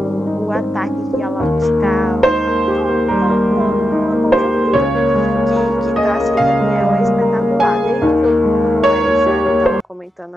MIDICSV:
0, 0, Header, 1, 2, 480
1, 0, Start_track
1, 0, Tempo, 852273
1, 789, Time_signature, 4, 2, 24, 8
1, 1742, Tempo, 823045
1, 5656, End_track
2, 0, Start_track
2, 0, Title_t, "Grand piano"
2, 0, Program_c, 0, 0
2, 0, Control_c, 0, 64, 127
2, 0, Note_on_c, 0, 51, 30
2, 0, Note_on_c, 0, 55, 35
2, 0, Note_on_c, 0, 60, 32
2, 0, Note_on_c, 0, 61, 27
2, 0, Note_on_c, 0, 63, 35
2, 0, Note_on_c, 0, 72, 54
2, 81, Note_off_c, 0, 51, 0
2, 149, Note_off_c, 0, 63, 0
2, 149, Note_on_c, 0, 63, 36
2, 243, Note_off_c, 0, 55, 0
2, 309, Note_off_c, 0, 60, 0
2, 309, Note_on_c, 0, 60, 29
2, 405, Note_off_c, 0, 63, 0
2, 472, Note_off_c, 0, 61, 0
2, 472, Note_on_c, 0, 61, 30
2, 543, Note_off_c, 0, 72, 0
2, 567, Note_off_c, 0, 60, 0
2, 632, Note_off_c, 0, 61, 0
2, 639, Note_on_c, 0, 60, 36
2, 786, Note_on_c, 0, 39, 53
2, 792, Note_on_c, 0, 51, 55
2, 793, Note_off_c, 0, 60, 0
2, 797, Control_c, 0, 64, 0
2, 896, Control_c, 0, 64, 127
2, 911, Note_on_c, 0, 58, 50
2, 1023, Note_on_c, 0, 56, 38
2, 1099, Note_off_c, 0, 58, 0
2, 1144, Note_off_c, 0, 56, 0
2, 1146, Note_on_c, 0, 58, 43
2, 1257, Note_on_c, 0, 72, 97
2, 1267, Note_on_c, 0, 63, 49
2, 1338, Note_off_c, 0, 58, 0
2, 1390, Note_on_c, 0, 58, 46
2, 1458, Note_off_c, 0, 63, 0
2, 1508, Note_on_c, 0, 67, 49
2, 1580, Note_off_c, 0, 58, 0
2, 1627, Note_on_c, 0, 58, 44
2, 1697, Note_off_c, 0, 67, 0
2, 1720, Note_off_c, 0, 39, 0
2, 1723, Note_off_c, 0, 51, 0
2, 1737, Note_on_c, 0, 70, 70
2, 1739, Note_off_c, 0, 72, 0
2, 1747, Note_on_c, 0, 55, 49
2, 1818, Note_off_c, 0, 58, 0
2, 1863, Note_on_c, 0, 58, 49
2, 1940, Note_off_c, 0, 55, 0
2, 1985, Note_on_c, 0, 56, 46
2, 2057, Note_off_c, 0, 58, 0
2, 2105, Note_off_c, 0, 56, 0
2, 2107, Note_on_c, 0, 58, 43
2, 2225, Note_on_c, 0, 63, 50
2, 2298, Note_off_c, 0, 58, 0
2, 2348, Note_on_c, 0, 58, 51
2, 2416, Note_off_c, 0, 63, 0
2, 2459, Note_on_c, 0, 72, 84
2, 2461, Note_off_c, 0, 70, 0
2, 2470, Note_on_c, 0, 67, 56
2, 2537, Note_off_c, 0, 58, 0
2, 2588, Note_on_c, 0, 58, 44
2, 2658, Note_off_c, 0, 67, 0
2, 2699, Note_on_c, 0, 73, 81
2, 2700, Note_off_c, 0, 72, 0
2, 2703, Note_on_c, 0, 37, 53
2, 2705, Note_off_c, 0, 58, 0
2, 2708, Note_on_c, 0, 49, 60
2, 2714, Control_c, 0, 64, 0
2, 2815, Control_c, 0, 64, 127
2, 2823, Note_on_c, 0, 58, 50
2, 2941, Note_on_c, 0, 56, 41
2, 3013, Note_off_c, 0, 58, 0
2, 3060, Note_off_c, 0, 56, 0
2, 3061, Note_on_c, 0, 58, 48
2, 3182, Note_on_c, 0, 70, 53
2, 3254, Note_off_c, 0, 58, 0
2, 3306, Note_on_c, 0, 58, 46
2, 3376, Note_off_c, 0, 70, 0
2, 3415, Note_on_c, 0, 75, 78
2, 3423, Note_off_c, 0, 73, 0
2, 3425, Note_on_c, 0, 68, 51
2, 3499, Note_off_c, 0, 58, 0
2, 3550, Note_on_c, 0, 58, 45
2, 3619, Note_off_c, 0, 68, 0
2, 3644, Note_off_c, 0, 37, 0
2, 3647, Note_off_c, 0, 49, 0
2, 3654, Note_on_c, 0, 77, 95
2, 3662, Note_off_c, 0, 75, 0
2, 3665, Note_on_c, 0, 49, 46
2, 3742, Note_off_c, 0, 58, 0
2, 3789, Note_on_c, 0, 56, 50
2, 3903, Note_on_c, 0, 55, 47
2, 3980, Note_off_c, 0, 56, 0
2, 4020, Note_on_c, 0, 58, 45
2, 4025, Note_off_c, 0, 55, 0
2, 4145, Note_on_c, 0, 70, 52
2, 4216, Note_off_c, 0, 58, 0
2, 4261, Note_on_c, 0, 58, 50
2, 4338, Note_off_c, 0, 70, 0
2, 4370, Note_on_c, 0, 80, 97
2, 4380, Note_off_c, 0, 77, 0
2, 4381, Note_on_c, 0, 68, 60
2, 4455, Note_off_c, 0, 58, 0
2, 4502, Note_on_c, 0, 58, 44
2, 4574, Note_off_c, 0, 68, 0
2, 4600, Note_off_c, 0, 49, 0
2, 4612, Note_on_c, 0, 39, 58
2, 4616, Note_off_c, 0, 80, 0
2, 4620, Note_on_c, 0, 51, 66
2, 4622, Note_off_c, 0, 58, 0
2, 4636, Control_c, 0, 64, 0
2, 4729, Control_c, 0, 64, 127
2, 4742, Note_on_c, 0, 58, 56
2, 4860, Note_on_c, 0, 56, 45
2, 4934, Note_off_c, 0, 58, 0
2, 4981, Note_off_c, 0, 56, 0
2, 4981, Note_on_c, 0, 58, 50
2, 5091, Note_on_c, 0, 73, 100
2, 5097, Note_on_c, 0, 70, 60
2, 5173, Note_off_c, 0, 58, 0
2, 5220, Note_on_c, 0, 58, 52
2, 5292, Note_off_c, 0, 70, 0
2, 5341, Note_on_c, 0, 67, 52
2, 5412, Note_off_c, 0, 58, 0
2, 5459, Note_on_c, 0, 58, 54
2, 5533, Note_off_c, 0, 67, 0
2, 5552, Note_off_c, 0, 39, 0
2, 5556, Note_off_c, 0, 51, 0
2, 5570, Note_on_c, 0, 72, 68
2, 5575, Note_off_c, 0, 73, 0
2, 5581, Note_on_c, 0, 55, 51
2, 5652, Note_off_c, 0, 58, 0
2, 5656, Note_off_c, 0, 55, 0
2, 5656, Note_off_c, 0, 72, 0
2, 5656, End_track
0, 0, End_of_file